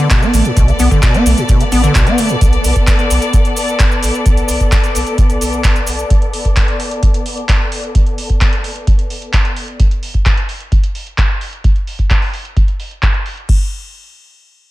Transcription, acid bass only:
0.10 0.24 B2 medium
0.22 0.35 B3 medium
0.34 0.47 A3 medium
0.45 0.51 A2 medium
0.57 0.70 B2 medium
0.68 0.72 D3 loud
0.80 0.89 B3 medium
0.91 1.01 D3 loud
1.03 1.16 B2 medium
1.14 1.27 B3 medium
1.26 1.39 A3 medium
1.38 1.44 A2 medium
1.49 1.62 B2 medium
1.61 1.64 D3 loud
1.72 1.82 B3 medium
1.84 1.93 D3 loud
1.95 2.08 B2 medium
2.07 2.20 B3 medium
2.18 2.31 A3 medium
2.30 2.36 A2 medium

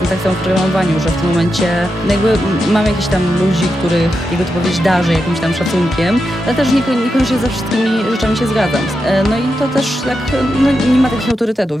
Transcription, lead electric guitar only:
4.65 4.79 D5 medium
4.79 4.91 C5 medium
4.92 5.04 E4 medium
5.04 5.17 D5 medium
5.17 5.29 C5 medium
5.30 5.42 E4 medium
5.43 5.55 D5 medium
5.57 5.68 C5 medium
5.68 5.92 E4 medium
5.93 7.43 E4 medium
7.73 7.86 A5 loud
7.86 7.98 F#5 medium
7.99 8.11 E5 medium
8.13 8.25 F#5 medium
8.25 8.38 E5 medium
8.38 8.49 D5 medium
8.51 9.00 D5 medium
10.03 10.28 F#5 medium
10.28 10.53 E5 medium
10.55 11.04 C#5 medium
11.05 11.18 C#5 medium
11.18 11.31 E5 medium

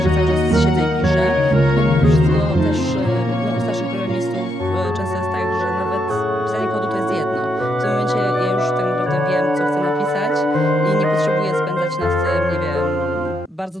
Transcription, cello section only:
0.04 0.46 D#2 medium
0.54 0.96 D#2 medium
1.03 1.45 D#2 medium
1.53 1.95 C#2 medium
2.04 2.46 D#2 medium
2.54 2.97 F2 soft
3.05 3.49 A#2 soft
3.58 4.01 A#2 soft
4.09 4.52 A#2 soft

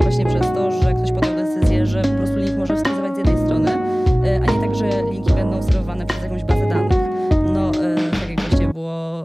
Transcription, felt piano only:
0.00 0.23 F#3 medium
0.00 0.24 G#3 medium
0.00 0.25 B3 medium
0.00 0.26 C#4 medium
0.00 0.27 D#4 medium
0.00 0.18 F#4 medium
0.23 1.28 F#3 medium
0.23 1.28 G#3 medium
0.23 1.29 B3 medium
0.23 1.29 C#4 medium
0.23 1.29 D#4 medium
1.62 2.94 F#3 medium
1.62 2.94 G#3 medium
1.62 2.95 A#3 medium
1.62 2.95 B3 medium
1.62 2.95 D#4 medium
3.24 3.41 F#3 medium
3.24 3.41 G#3 medium
3.24 3.42 A#3 medium
3.24 3.42 B3 medium
3.24 3.42 F4 medium
3.48 4.44 F#3 medium
3.48 4.44 G#3 medium
3.48 4.45 A#3 medium
3.48 4.47 B3 medium
3.48 4.47 D#4 medium
4.45 5.15 F#3 medium
4.45 5.15 G#3 medium
4.45 5.15 A#3 medium
4.45 5.16 C4 medium
4.45 5.16 D#4 medium
5.26 6.07 F#3 medium
5.26 6.08 G#3 medium
5.26 6.08 B3 medium
5.26 6.08 C#4 medium
5.26 6.09 D#4 medium
6.48 6.65 F#3 medium
6.48 6.66 G#3 medium
6.48 6.66 B3 medium
6.48 6.66 C#4 medium
6.48 6.67 D#4 medium
6.73 7.77 F#3 medium
6.73 7.77 G#3 medium
6.73 7.78 B3 medium
6.73 7.78 C#4 medium
6.73 7.78 F#4 medium
8.51 8.73 F#3 medium
8.51 8.73 G#3 medium
8.51 8.73 A#3 medium
8.51 8.73 C#4 medium
8.51 8.73 D#4 medium

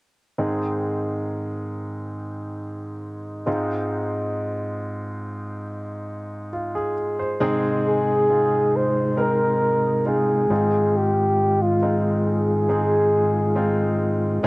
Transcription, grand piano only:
0.38 3.43 G#2 soft
0.38 3.43 D#3 soft
0.38 3.43 G#3 soft
0.38 3.43 C4 soft
0.38 3.43 D#4 soft
0.38 3.43 G#4 soft
3.46 6.93 G#2 soft
3.46 6.92 G#3 soft
3.46 6.93 C4 soft
3.46 6.93 D#4 soft
3.46 6.49 F4 soft
6.53 6.74 F4 soft
6.75 7.17 G#4 soft
7.19 7.61 C5 soft
7.40 10.46 G#2 medium
7.40 10.46 D#3 medium
7.40 8.25 G#3 medium
7.40 8.25 C4 medium
7.40 8.26 D#4 medium
7.40 8.26 G#4 medium
8.29 9.13 G#3 soft
8.29 9.13 C4 soft
8.29 9.13 D#4 soft
8.29 9.14 F4 medium
9.16 10.01 G#3 soft
9.16 10.01 C4 soft
9.16 10.01 D#4 soft
9.16 10.02 A#4 medium
10.06 10.48 G#3 soft
10.06 10.49 C4 soft
10.06 10.49 D#4 soft
10.06 10.49 F4 soft
10.50 13.96 G#2 soft
10.50 11.75 G#3 medium
10.50 11.76 C4 medium
10.50 11.76 D#4 soft
10.50 11.76 F4 medium
11.82 12.65 G#3 medium
11.82 12.66 C4 soft
11.82 12.66 D#4 soft
11.82 12.65 F4 medium
12.68 13.52 G#3 medium
12.68 13.52 C4 soft
12.68 13.52 D#4 medium
12.68 13.52 G#4 medium
13.55 14.39 G#3 medium
13.55 14.39 C4 medium
13.55 14.39 D#4 medium
13.55 14.39 F4 medium
14.43 14.47 G#3 medium

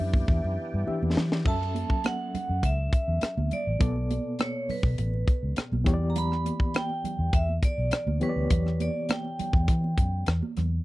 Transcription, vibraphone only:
0.00 0.85 E5 medium
1.48 2.02 A5 loud
2.06 2.66 F#5 medium
2.65 3.55 E5 medium
3.53 4.43 D5 medium
4.41 4.71 C#5 medium
4.70 5.54 B4 medium
6.10 6.16 A#5 medium
6.18 6.77 B5 loud
6.76 7.36 G5 medium
7.35 7.48 E5 medium
7.65 8.18 D5 medium
8.23 8.83 B4 medium
8.82 9.11 D5 medium
9.11 10.24 G5 medium

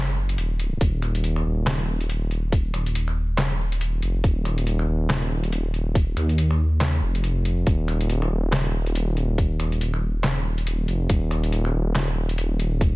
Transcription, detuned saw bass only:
0.00 0.37 F#1 loud
0.38 0.80 D#1 loud
0.81 1.44 D#1 loud
1.45 2.72 D#1 loud
2.74 4.01 D#1 loud
4.02 4.22 F1 loud
4.24 4.87 D#1 loud
4.88 6.15 D#1 loud
6.17 7.01 D#2 loud
7.02 7.65 F1 loud
7.67 8.30 D#1 loud
8.31 9.58 D#1 loud
9.60 10.87 D#1 loud
10.88 11.08 F1 loud
11.10 11.73 D#1 loud
11.74 12.95 D#1 loud

